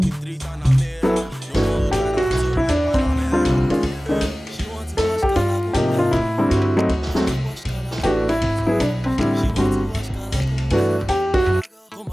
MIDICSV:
0, 0, Header, 1, 5, 480
1, 0, Start_track
1, 0, Key_signature, 1, "major"
1, 0, Tempo, 381437
1, 26, Time_signature, 4, 2, 24, 8
1, 14626, End_track
2, 0, Start_track
2, 0, Title_t, "Grand piano"
2, 0, Program_c, 0, 0
2, 1296, Note_on_c, 0, 54, 70
2, 1305, Note_on_c, 0, 59, 61
2, 1307, Note_on_c, 0, 64, 64
2, 1320, Note_on_c, 0, 69, 74
2, 1444, Note_off_c, 0, 54, 0
2, 1449, Note_off_c, 0, 59, 0
2, 1450, Note_off_c, 0, 64, 0
2, 1456, Note_off_c, 0, 69, 0
2, 1945, Note_on_c, 0, 57, 51
2, 1946, Note_on_c, 0, 52, 55
2, 1958, Note_on_c, 0, 62, 47
2, 1963, Note_on_c, 0, 66, 58
2, 2409, Note_on_c, 0, 67, 89
2, 2679, Note_off_c, 0, 52, 0
2, 2679, Note_off_c, 0, 57, 0
2, 2685, Note_off_c, 0, 62, 0
2, 2688, Note_off_c, 0, 66, 0
2, 2733, Note_on_c, 0, 66, 88
2, 2745, Note_off_c, 0, 67, 0
2, 3183, Note_off_c, 0, 66, 0
2, 3235, Note_on_c, 0, 64, 85
2, 3390, Note_on_c, 0, 62, 85
2, 3394, Note_off_c, 0, 64, 0
2, 3700, Note_on_c, 0, 60, 69
2, 3715, Note_off_c, 0, 62, 0
2, 4147, Note_off_c, 0, 60, 0
2, 4177, Note_on_c, 0, 50, 73
2, 4181, Note_on_c, 0, 55, 63
2, 4188, Note_on_c, 0, 60, 63
2, 4196, Note_on_c, 0, 65, 86
2, 4628, Note_off_c, 0, 50, 0
2, 4630, Note_off_c, 0, 55, 0
2, 4633, Note_off_c, 0, 60, 0
2, 4637, Note_off_c, 0, 65, 0
2, 4654, Note_on_c, 0, 51, 54
2, 4658, Note_on_c, 0, 56, 53
2, 4668, Note_on_c, 0, 61, 58
2, 4672, Note_on_c, 0, 65, 65
2, 4803, Note_off_c, 0, 51, 0
2, 4805, Note_off_c, 0, 56, 0
2, 4810, Note_off_c, 0, 61, 0
2, 4812, Note_off_c, 0, 65, 0
2, 5144, Note_on_c, 0, 51, 59
2, 5150, Note_on_c, 0, 56, 52
2, 5162, Note_on_c, 0, 61, 50
2, 5168, Note_on_c, 0, 63, 67
2, 5288, Note_off_c, 0, 51, 0
2, 5291, Note_off_c, 0, 56, 0
2, 5297, Note_off_c, 0, 61, 0
2, 5300, Note_off_c, 0, 63, 0
2, 6255, Note_on_c, 0, 69, 90
2, 6575, Note_on_c, 0, 67, 86
2, 6588, Note_off_c, 0, 69, 0
2, 6728, Note_off_c, 0, 67, 0
2, 6746, Note_on_c, 0, 65, 87
2, 7216, Note_on_c, 0, 67, 85
2, 7231, Note_on_c, 0, 48, 58
2, 7239, Note_on_c, 0, 53, 53
2, 7240, Note_off_c, 0, 65, 0
2, 7249, Note_on_c, 0, 58, 56
2, 7255, Note_on_c, 0, 63, 64
2, 7517, Note_off_c, 0, 67, 0
2, 7534, Note_on_c, 0, 65, 82
2, 7692, Note_on_c, 0, 64, 82
2, 7704, Note_off_c, 0, 65, 0
2, 7708, Note_off_c, 0, 48, 0
2, 7711, Note_off_c, 0, 53, 0
2, 7717, Note_off_c, 0, 58, 0
2, 7720, Note_off_c, 0, 63, 0
2, 8024, Note_on_c, 0, 50, 64
2, 8025, Note_off_c, 0, 64, 0
2, 8030, Note_on_c, 0, 55, 64
2, 8036, Note_on_c, 0, 60, 63
2, 8044, Note_on_c, 0, 64, 78
2, 8166, Note_on_c, 0, 66, 70
2, 8472, Note_off_c, 0, 50, 0
2, 8475, Note_off_c, 0, 55, 0
2, 8478, Note_off_c, 0, 60, 0
2, 8482, Note_off_c, 0, 64, 0
2, 8515, Note_on_c, 0, 54, 78
2, 8517, Note_on_c, 0, 57, 70
2, 8528, Note_on_c, 0, 60, 72
2, 8533, Note_on_c, 0, 63, 91
2, 8654, Note_off_c, 0, 54, 0
2, 8656, Note_off_c, 0, 57, 0
2, 8661, Note_off_c, 0, 60, 0
2, 8663, Note_off_c, 0, 63, 0
2, 8993, Note_off_c, 0, 66, 0
2, 8995, Note_on_c, 0, 54, 62
2, 8996, Note_on_c, 0, 57, 58
2, 9008, Note_on_c, 0, 60, 57
2, 9012, Note_on_c, 0, 66, 64
2, 9134, Note_off_c, 0, 54, 0
2, 9135, Note_off_c, 0, 57, 0
2, 9141, Note_off_c, 0, 60, 0
2, 9143, Note_off_c, 0, 66, 0
2, 10111, Note_on_c, 0, 67, 84
2, 10117, Note_on_c, 0, 52, 70
2, 10121, Note_on_c, 0, 57, 64
2, 10122, Note_on_c, 0, 62, 65
2, 10134, Note_on_c, 0, 66, 79
2, 10182, Note_off_c, 0, 67, 0
2, 10399, Note_off_c, 0, 52, 0
2, 10401, Note_off_c, 0, 57, 0
2, 10401, Note_off_c, 0, 62, 0
2, 10407, Note_off_c, 0, 66, 0
2, 10431, Note_on_c, 0, 64, 89
2, 10875, Note_off_c, 0, 64, 0
2, 10905, Note_on_c, 0, 64, 83
2, 10911, Note_on_c, 0, 54, 55
2, 10922, Note_on_c, 0, 59, 59
2, 10931, Note_on_c, 0, 68, 66
2, 11053, Note_off_c, 0, 54, 0
2, 11055, Note_off_c, 0, 64, 0
2, 11059, Note_off_c, 0, 59, 0
2, 11063, Note_off_c, 0, 68, 0
2, 11076, Note_on_c, 0, 62, 82
2, 11147, Note_off_c, 0, 62, 0
2, 11396, Note_on_c, 0, 60, 71
2, 11547, Note_off_c, 0, 60, 0
2, 11551, Note_on_c, 0, 50, 62
2, 11565, Note_on_c, 0, 55, 58
2, 11566, Note_on_c, 0, 60, 57
2, 11573, Note_on_c, 0, 64, 66
2, 11836, Note_off_c, 0, 50, 0
2, 11843, Note_off_c, 0, 55, 0
2, 11844, Note_off_c, 0, 60, 0
2, 11848, Note_off_c, 0, 64, 0
2, 12046, Note_on_c, 0, 50, 58
2, 12054, Note_on_c, 0, 55, 51
2, 12056, Note_on_c, 0, 60, 55
2, 12065, Note_on_c, 0, 66, 61
2, 12324, Note_off_c, 0, 50, 0
2, 12328, Note_off_c, 0, 55, 0
2, 12329, Note_off_c, 0, 60, 0
2, 12334, Note_off_c, 0, 66, 0
2, 13481, Note_on_c, 0, 52, 69
2, 13487, Note_on_c, 0, 57, 55
2, 13504, Note_on_c, 0, 62, 62
2, 13509, Note_on_c, 0, 66, 70
2, 13762, Note_off_c, 0, 52, 0
2, 13765, Note_off_c, 0, 57, 0
2, 13774, Note_off_c, 0, 62, 0
2, 13776, Note_off_c, 0, 66, 0
2, 13956, Note_on_c, 0, 67, 89
2, 14270, Note_on_c, 0, 66, 104
2, 14281, Note_off_c, 0, 67, 0
2, 14626, Note_off_c, 0, 66, 0
2, 14626, End_track
3, 0, Start_track
3, 0, Title_t, "Upright bass"
3, 0, Program_c, 1, 32
3, 34, Note_on_c, 1, 50, 85
3, 778, Note_off_c, 1, 50, 0
3, 813, Note_on_c, 1, 48, 89
3, 913, Note_off_c, 1, 48, 0
3, 1936, Note_on_c, 1, 31, 76
3, 2405, Note_off_c, 1, 31, 0
3, 2421, Note_on_c, 1, 33, 78
3, 2887, Note_off_c, 1, 33, 0
3, 2899, Note_on_c, 1, 35, 72
3, 3366, Note_off_c, 1, 35, 0
3, 3379, Note_on_c, 1, 40, 77
3, 3677, Note_off_c, 1, 40, 0
3, 3847, Note_on_c, 1, 38, 80
3, 4320, Note_off_c, 1, 38, 0
3, 4341, Note_on_c, 1, 36, 89
3, 4638, Note_off_c, 1, 36, 0
3, 4819, Note_on_c, 1, 37, 67
3, 5286, Note_off_c, 1, 37, 0
3, 5297, Note_on_c, 1, 38, 75
3, 5766, Note_off_c, 1, 38, 0
3, 5776, Note_on_c, 1, 39, 81
3, 6245, Note_off_c, 1, 39, 0
3, 6260, Note_on_c, 1, 41, 82
3, 6558, Note_off_c, 1, 41, 0
3, 6740, Note_on_c, 1, 43, 72
3, 7208, Note_off_c, 1, 43, 0
3, 7222, Note_on_c, 1, 44, 75
3, 7689, Note_off_c, 1, 44, 0
3, 7709, Note_on_c, 1, 45, 75
3, 8172, Note_off_c, 1, 45, 0
3, 8187, Note_on_c, 1, 43, 86
3, 8651, Note_off_c, 1, 43, 0
3, 8667, Note_on_c, 1, 38, 69
3, 9132, Note_off_c, 1, 38, 0
3, 9150, Note_on_c, 1, 36, 72
3, 9445, Note_off_c, 1, 36, 0
3, 9627, Note_on_c, 1, 35, 74
3, 10092, Note_off_c, 1, 35, 0
3, 10107, Note_on_c, 1, 33, 77
3, 10572, Note_off_c, 1, 33, 0
3, 10587, Note_on_c, 1, 32, 76
3, 11053, Note_off_c, 1, 32, 0
3, 11067, Note_on_c, 1, 35, 76
3, 11533, Note_off_c, 1, 35, 0
3, 11548, Note_on_c, 1, 33, 80
3, 12014, Note_off_c, 1, 33, 0
3, 12030, Note_on_c, 1, 31, 86
3, 12495, Note_off_c, 1, 31, 0
3, 12512, Note_on_c, 1, 32, 75
3, 12975, Note_off_c, 1, 32, 0
3, 12987, Note_on_c, 1, 36, 82
3, 13453, Note_off_c, 1, 36, 0
3, 13471, Note_on_c, 1, 43, 82
3, 13935, Note_off_c, 1, 43, 0
3, 13947, Note_on_c, 1, 40, 89
3, 14413, Note_off_c, 1, 40, 0
3, 14422, Note_on_c, 1, 42, 79
3, 14626, Note_off_c, 1, 42, 0
3, 14626, End_track
4, 0, Start_track
4, 0, Title_t, "Muted upright bass strokes"
4, 3698, Note_on_c, 9, 29, 37
4, 3824, Note_off_c, 9, 29, 0
4, 4653, Note_on_c, 9, 29, 38
4, 4779, Note_off_c, 9, 29, 0
4, 6579, Note_on_c, 9, 29, 38
4, 6705, Note_off_c, 9, 29, 0
4, 9460, Note_on_c, 9, 29, 36
4, 9586, Note_off_c, 9, 29, 0
4, 14626, End_track
5, 0, Start_track
5, 0, Title_t, "Drums"
5, 25, Note_on_c, 9, 42, 41
5, 151, Note_off_c, 9, 42, 0
5, 503, Note_on_c, 9, 42, 48
5, 629, Note_off_c, 9, 42, 0
5, 821, Note_on_c, 9, 42, 43
5, 947, Note_off_c, 9, 42, 0
5, 979, Note_on_c, 9, 42, 40
5, 1105, Note_off_c, 9, 42, 0
5, 1459, Note_on_c, 9, 42, 54
5, 1585, Note_off_c, 9, 42, 0
5, 1781, Note_on_c, 9, 42, 44
5, 1906, Note_off_c, 9, 42, 0
5, 1940, Note_on_c, 9, 36, 22
5, 1942, Note_on_c, 9, 51, 56
5, 1943, Note_on_c, 9, 38, 33
5, 2065, Note_off_c, 9, 36, 0
5, 2068, Note_off_c, 9, 51, 0
5, 2069, Note_off_c, 9, 38, 0
5, 2258, Note_on_c, 9, 36, 46
5, 2384, Note_off_c, 9, 36, 0
5, 2420, Note_on_c, 9, 36, 18
5, 2421, Note_on_c, 9, 44, 53
5, 2421, Note_on_c, 9, 51, 61
5, 2546, Note_off_c, 9, 36, 0
5, 2547, Note_off_c, 9, 44, 0
5, 2547, Note_off_c, 9, 51, 0
5, 2738, Note_on_c, 9, 51, 41
5, 2864, Note_off_c, 9, 51, 0
5, 2900, Note_on_c, 9, 36, 19
5, 2904, Note_on_c, 9, 51, 51
5, 2905, Note_on_c, 9, 38, 31
5, 3026, Note_off_c, 9, 36, 0
5, 3029, Note_off_c, 9, 51, 0
5, 3031, Note_off_c, 9, 38, 0
5, 3220, Note_on_c, 9, 36, 46
5, 3346, Note_off_c, 9, 36, 0
5, 3379, Note_on_c, 9, 44, 58
5, 3379, Note_on_c, 9, 51, 74
5, 3380, Note_on_c, 9, 36, 26
5, 3505, Note_off_c, 9, 44, 0
5, 3505, Note_off_c, 9, 51, 0
5, 3506, Note_off_c, 9, 36, 0
5, 3700, Note_on_c, 9, 36, 69
5, 3700, Note_on_c, 9, 51, 58
5, 3826, Note_off_c, 9, 36, 0
5, 3826, Note_off_c, 9, 51, 0
5, 4340, Note_on_c, 9, 36, 20
5, 4341, Note_on_c, 9, 44, 63
5, 4341, Note_on_c, 9, 51, 62
5, 4466, Note_off_c, 9, 36, 0
5, 4466, Note_off_c, 9, 44, 0
5, 4466, Note_off_c, 9, 51, 0
5, 4656, Note_on_c, 9, 51, 41
5, 4782, Note_off_c, 9, 51, 0
5, 4818, Note_on_c, 9, 51, 52
5, 4819, Note_on_c, 9, 36, 21
5, 4944, Note_off_c, 9, 51, 0
5, 4945, Note_off_c, 9, 36, 0
5, 5295, Note_on_c, 9, 44, 64
5, 5295, Note_on_c, 9, 51, 70
5, 5299, Note_on_c, 9, 36, 24
5, 5421, Note_off_c, 9, 44, 0
5, 5421, Note_off_c, 9, 51, 0
5, 5425, Note_off_c, 9, 36, 0
5, 5620, Note_on_c, 9, 51, 39
5, 5746, Note_off_c, 9, 51, 0
5, 5777, Note_on_c, 9, 51, 56
5, 5780, Note_on_c, 9, 36, 23
5, 5903, Note_off_c, 9, 51, 0
5, 5906, Note_off_c, 9, 36, 0
5, 6261, Note_on_c, 9, 44, 64
5, 6261, Note_on_c, 9, 51, 65
5, 6262, Note_on_c, 9, 36, 17
5, 6262, Note_on_c, 9, 38, 34
5, 6387, Note_off_c, 9, 44, 0
5, 6387, Note_off_c, 9, 51, 0
5, 6388, Note_off_c, 9, 36, 0
5, 6388, Note_off_c, 9, 38, 0
5, 6583, Note_on_c, 9, 36, 49
5, 6708, Note_off_c, 9, 36, 0
5, 6739, Note_on_c, 9, 51, 55
5, 6743, Note_on_c, 9, 36, 24
5, 6865, Note_off_c, 9, 51, 0
5, 6869, Note_off_c, 9, 36, 0
5, 7225, Note_on_c, 9, 36, 24
5, 7226, Note_on_c, 9, 44, 65
5, 7226, Note_on_c, 9, 51, 68
5, 7351, Note_off_c, 9, 36, 0
5, 7352, Note_off_c, 9, 44, 0
5, 7352, Note_off_c, 9, 51, 0
5, 7707, Note_on_c, 9, 36, 21
5, 7709, Note_on_c, 9, 51, 56
5, 7833, Note_off_c, 9, 36, 0
5, 7835, Note_off_c, 9, 51, 0
5, 8189, Note_on_c, 9, 36, 22
5, 8192, Note_on_c, 9, 44, 62
5, 8192, Note_on_c, 9, 51, 59
5, 8315, Note_off_c, 9, 36, 0
5, 8318, Note_off_c, 9, 44, 0
5, 8318, Note_off_c, 9, 51, 0
5, 8670, Note_on_c, 9, 36, 21
5, 8674, Note_on_c, 9, 51, 48
5, 8796, Note_off_c, 9, 36, 0
5, 8799, Note_off_c, 9, 51, 0
5, 8834, Note_on_c, 9, 38, 25
5, 8960, Note_off_c, 9, 38, 0
5, 8996, Note_on_c, 9, 38, 37
5, 9122, Note_off_c, 9, 38, 0
5, 9150, Note_on_c, 9, 36, 22
5, 9150, Note_on_c, 9, 44, 55
5, 9150, Note_on_c, 9, 51, 66
5, 9276, Note_off_c, 9, 36, 0
5, 9276, Note_off_c, 9, 44, 0
5, 9276, Note_off_c, 9, 51, 0
5, 9628, Note_on_c, 9, 36, 22
5, 9628, Note_on_c, 9, 51, 51
5, 9754, Note_off_c, 9, 36, 0
5, 9754, Note_off_c, 9, 51, 0
5, 9955, Note_on_c, 9, 38, 31
5, 10080, Note_off_c, 9, 38, 0
5, 10109, Note_on_c, 9, 44, 47
5, 10109, Note_on_c, 9, 51, 59
5, 10110, Note_on_c, 9, 36, 24
5, 10235, Note_off_c, 9, 44, 0
5, 10235, Note_off_c, 9, 51, 0
5, 10236, Note_off_c, 9, 36, 0
5, 10431, Note_on_c, 9, 51, 42
5, 10556, Note_off_c, 9, 51, 0
5, 10589, Note_on_c, 9, 51, 55
5, 10590, Note_on_c, 9, 36, 17
5, 10715, Note_off_c, 9, 36, 0
5, 10715, Note_off_c, 9, 51, 0
5, 11071, Note_on_c, 9, 36, 22
5, 11073, Note_on_c, 9, 44, 54
5, 11073, Note_on_c, 9, 51, 70
5, 11197, Note_off_c, 9, 36, 0
5, 11198, Note_off_c, 9, 44, 0
5, 11198, Note_off_c, 9, 51, 0
5, 11550, Note_on_c, 9, 51, 55
5, 11552, Note_on_c, 9, 36, 19
5, 11676, Note_off_c, 9, 51, 0
5, 11678, Note_off_c, 9, 36, 0
5, 11871, Note_on_c, 9, 36, 54
5, 11997, Note_off_c, 9, 36, 0
5, 12028, Note_on_c, 9, 44, 53
5, 12028, Note_on_c, 9, 51, 63
5, 12032, Note_on_c, 9, 36, 21
5, 12154, Note_off_c, 9, 44, 0
5, 12154, Note_off_c, 9, 51, 0
5, 12158, Note_off_c, 9, 36, 0
5, 12513, Note_on_c, 9, 36, 18
5, 12516, Note_on_c, 9, 51, 50
5, 12639, Note_off_c, 9, 36, 0
5, 12641, Note_off_c, 9, 51, 0
5, 12989, Note_on_c, 9, 44, 58
5, 12989, Note_on_c, 9, 51, 72
5, 12992, Note_on_c, 9, 36, 24
5, 13115, Note_off_c, 9, 44, 0
5, 13115, Note_off_c, 9, 51, 0
5, 13118, Note_off_c, 9, 36, 0
5, 13311, Note_on_c, 9, 51, 43
5, 13437, Note_off_c, 9, 51, 0
5, 13468, Note_on_c, 9, 51, 61
5, 13471, Note_on_c, 9, 36, 18
5, 13594, Note_off_c, 9, 51, 0
5, 13597, Note_off_c, 9, 36, 0
5, 13949, Note_on_c, 9, 44, 49
5, 13949, Note_on_c, 9, 51, 61
5, 13950, Note_on_c, 9, 36, 22
5, 14075, Note_off_c, 9, 44, 0
5, 14075, Note_off_c, 9, 51, 0
5, 14076, Note_off_c, 9, 36, 0
5, 14268, Note_on_c, 9, 36, 74
5, 14268, Note_on_c, 9, 51, 72
5, 14393, Note_off_c, 9, 51, 0
5, 14394, Note_off_c, 9, 36, 0
5, 14626, End_track
0, 0, End_of_file